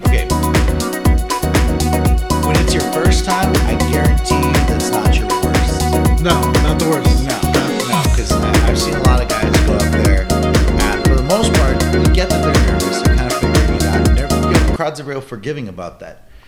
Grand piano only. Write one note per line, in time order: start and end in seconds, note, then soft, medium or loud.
0.30 0.65 F#3 medium
0.30 0.65 B3 medium
0.30 0.65 C#4 medium
0.30 0.65 D#4 medium
0.68 1.02 F#3 medium
0.68 1.02 B3 medium
0.68 1.03 C#4 medium
0.68 1.03 D#4 medium
1.05 1.12 F#3 medium
1.05 1.12 A#3 medium
1.05 1.12 B3 medium
1.05 1.12 C#4 medium
1.05 1.12 D#4 medium
1.42 1.53 F#3 medium
1.42 1.53 A#3 medium
1.42 1.53 B3 medium
1.42 1.53 C#4 medium
1.42 1.53 D#4 medium
1.67 1.74 F#3 medium
1.67 1.74 A#3 medium
1.67 1.74 B3 medium
1.67 1.74 C#4 medium
1.67 1.75 D#4 medium
1.93 2.03 F#3 medium
1.93 2.03 A#3 medium
1.93 2.03 B3 medium
1.93 2.03 C#4 medium
1.93 2.03 D#4 medium
2.30 2.65 F#3 medium
2.30 2.65 B3 medium
2.30 2.65 C#4 medium
2.30 2.65 D#4 medium
2.67 3.02 F#3 medium
2.67 3.02 B3 medium
2.67 3.02 C#4 medium
2.67 3.02 D#4 medium
3.05 3.12 F#3 medium
3.05 3.12 A#3 medium
3.05 3.12 B3 medium
3.05 3.12 C#4 medium
3.05 3.12 D#4 medium
3.42 3.53 F#3 medium
3.42 3.53 A#3 medium
3.42 3.53 B3 medium
3.42 3.53 C#4 medium
3.42 3.53 D#4 medium
3.67 3.74 F#3 medium
3.67 3.74 A#3 medium
3.67 3.74 B3 medium
3.67 3.75 C#4 medium
3.67 3.75 D#4 medium
3.92 4.03 F#3 medium
3.92 4.03 A#3 medium
3.92 4.03 B3 medium
3.92 4.03 C#4 medium
3.92 4.03 D#4 medium
4.30 4.65 F#3 medium
4.30 4.65 B3 medium
4.30 4.65 C#4 medium
4.30 4.65 D#4 medium
4.68 5.02 F#3 medium
4.68 5.02 B3 medium
4.68 5.03 C#4 medium
4.68 5.03 D#4 medium
5.05 5.12 F#3 medium
5.05 5.12 A#3 medium
5.05 5.12 B3 medium
5.05 5.12 C#4 medium
5.05 5.12 D#4 medium
5.43 5.53 F#3 medium
5.43 5.53 A#3 medium
5.43 5.53 B3 medium
5.43 5.53 C#4 medium
5.43 5.54 D#4 medium
5.68 5.74 F#3 medium
5.68 5.74 A#3 medium
5.68 5.74 B3 medium
5.68 5.75 C#4 medium
5.68 5.75 D#4 medium
5.93 6.03 F#3 medium
5.93 6.03 A#3 medium
5.93 6.03 B3 medium
5.93 6.04 C#4 medium
5.93 6.04 D#4 medium
6.30 6.65 F#3 medium
6.30 6.65 B3 medium
6.30 6.65 C#4 medium
6.30 6.65 D#4 medium
6.68 7.02 F#3 medium
6.68 7.03 B3 medium
6.68 7.03 C#4 medium
6.68 7.03 D#4 medium
7.05 7.12 F#3 medium
7.05 7.12 A#3 medium
7.05 7.12 B3 medium
7.05 7.12 C#4 medium
7.05 7.12 D#4 medium
7.55 7.66 F#3 medium
7.55 7.66 A#3 medium
7.55 7.66 B3 medium
7.55 7.66 C#4 medium
7.55 7.66 D#4 loud
7.68 7.78 F#3 medium
7.68 7.78 A#3 medium
7.68 7.78 B3 medium
7.68 7.78 C#4 medium
7.68 7.78 G#4 medium
8.30 8.65 F#3 medium
8.30 8.65 G#3 medium
8.30 8.65 A#3 medium
8.30 8.65 C#4 medium
8.30 8.65 F4 medium
8.67 9.02 F#3 medium
8.67 9.02 G#3 medium
8.67 9.02 A#3 medium
8.67 9.02 C#4 medium
8.67 9.02 F4 medium
9.04 9.11 F#3 medium
9.04 9.12 G#3 medium
9.04 9.12 A#3 medium
9.04 9.12 C#4 medium
9.04 9.12 F4 medium
9.42 9.53 F#3 medium
9.42 9.53 G#3 medium
9.42 9.53 A#3 medium
9.42 9.53 C#4 medium
9.42 9.53 F4 medium
9.67 9.74 F#3 medium
9.67 9.74 G#3 medium
9.67 9.74 A#3 medium
9.67 9.74 C#4 medium
9.67 9.75 F4 medium
9.92 10.03 F#3 medium
9.92 10.03 G#3 medium
9.92 10.03 A#3 medium
9.92 10.03 C#4 medium
9.92 10.03 F4 medium
10.30 10.65 F#3 medium
10.30 10.65 G#3 medium
10.30 10.65 A#3 medium
10.30 10.65 C#4 medium
10.30 10.65 F5 medium
10.67 11.02 F#3 medium
10.67 11.02 G#3 medium
10.67 11.02 A#3 medium
10.67 11.02 C#4 medium
10.67 11.02 F4 medium
11.05 11.12 F#3 medium
11.05 11.12 G#3 medium
11.05 11.12 A#3 medium
11.05 11.12 C#4 medium
11.05 11.12 F4 medium
11.42 11.53 F#3 medium
11.42 11.53 G#3 medium
11.42 11.53 A#3 medium
11.42 11.53 C#4 medium
11.42 11.53 F4 medium
11.67 11.74 F#3 medium
11.67 11.74 G#3 medium
11.67 11.74 A#3 medium
11.67 11.74 C#4 medium
11.67 11.75 F4 medium
11.93 12.03 F#3 medium
11.93 12.03 G#3 medium
11.93 12.03 A#3 medium
11.93 12.04 C#4 medium
11.93 12.04 F4 medium
12.30 12.65 F#3 medium
12.30 12.65 G#3 medium
12.30 12.65 A#3 medium
12.30 12.65 C#4 medium
12.30 12.65 F5 medium
12.68 13.02 F#3 medium
12.68 13.02 G#3 medium
12.68 13.03 A#3 medium
12.68 13.03 C#4 medium
12.68 13.03 F4 medium
13.05 13.12 F#3 medium
13.05 13.12 G#3 medium
13.05 13.12 A#3 medium
13.05 13.12 C#4 medium
13.05 13.12 F4 medium
13.43 13.53 F#3 medium
13.43 13.53 G#3 medium
13.43 13.54 A#3 medium
13.43 13.54 C#4 medium
13.43 13.54 F4 medium
13.68 13.74 F#3 medium
13.68 13.74 G#3 medium
13.68 13.75 A#3 medium
13.68 13.75 C#4 medium
13.68 13.75 F4 loud
13.93 14.03 F#3 medium
13.93 14.03 G#3 medium
13.93 14.03 A#3 medium
13.93 14.04 C#4 medium
13.93 14.04 F4 medium
14.30 14.65 F#3 medium
14.30 14.65 G#3 medium
14.30 14.65 A#3 medium
14.30 14.65 C#4 medium
14.30 14.65 F5 medium
14.68 14.76 F#3 medium
14.68 14.76 G#3 medium
14.68 14.76 A#3 medium
14.68 14.76 C#4 medium
14.68 14.76 F4 medium